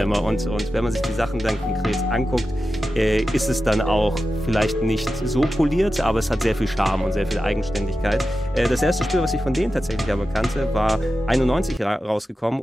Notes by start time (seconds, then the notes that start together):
Already playing: E1 E3 B3 D4 F#4 A4 C#5
0.14 closed hi-hat, cabasa
0.28 B4
0.59 closed hi-hat, cabasa
0.81 F#1 F#3 C#4 E4 G#4
0.95 C#5, closed hi-hat
1.04 cross-stick, closed hi-hat, cabasa
1.40 closed hi-hat
1.49 cross-stick, closed hi-hat, cabasa
1.63 F#5
1.85 cross-stick
1.93 F#5, closed hi-hat, cabasa
2.07 F#5
2.38 closed hi-hat, cabasa
2.60 E1 E3 B4 C#5
2.74 closed hi-hat
2.83 cross-stick, closed hi-hat, cabasa
3.19 closed hi-hat
3.28 cross-stick, closed hi-hat, cabasa
3.41 C#5
3.72 closed hi-hat, cabasa
3.86 B4
4.17 closed hi-hat, cabasa
4.39 D1 D3 D4 F#4
4.53 closed hi-hat
4.62 A4, cross-stick, closed hi-hat, cabasa
4.75 A4
4.98 closed hi-hat
5.07 cross-stick, closed hi-hat, cabasa
5.21 F#4
5.43 cross-stick
5.52 closed hi-hat, cabasa
5.96 closed hi-hat, cabasa
6.18 E1 E3 D4 A4 E5
6.33 closed hi-hat
6.41 cross-stick, closed hi-hat, cabasa
6.77 closed hi-hat
6.86 cross-stick, closed hi-hat, cabasa
7.00 C#5
7.31 closed hi-hat, cabasa
7.44 B4
7.75 closed hi-hat, cabasa
7.98 F#1 F#3 C#4 G#4
8.12 C#5, closed hi-hat
8.20 cross-stick, closed hi-hat, cabasa
8.57 closed hi-hat
8.65 cross-stick, closed hi-hat, cabasa
8.79 F#5
9.01 cross-stick
9.10 F#5, closed hi-hat, cabasa
9.24 F#5
9.55 closed hi-hat, cabasa
9.77 E1 E3 E4 B4 C#5
9.91 closed hi-hat
9.99 cross-stick, closed hi-hat, cabasa
10.36 closed hi-hat
10.44 cross-stick, closed hi-hat, cabasa
10.58 C#5
10.89 closed hi-hat, cabasa
11.03 B4
11.34 closed hi-hat, cabasa
11.56 D1 D3 D4 F#4
11.70 closed hi-hat